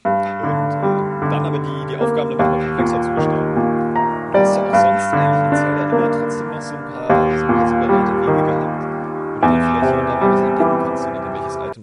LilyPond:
<<
  \new Staff \with { instrumentName = "Upright piano" } { \time 6/8 \key g \minor \tempo 4. = 51 r2. | r2 bes''8 d''8 | r2. | r2. |
r2. | }
  \new Staff \with { instrumentName = "Upright piano" } { \clef bass \time 6/8 \key g \minor g,8 d8 g8 d4 bes8 | ees,8 bes,8 ees8 bes,4 g8 | g,8 d8 d'8 bes4. | ees,8 bes,8 g8 ees4. |
e,8 c8 g8 e4. | }
>>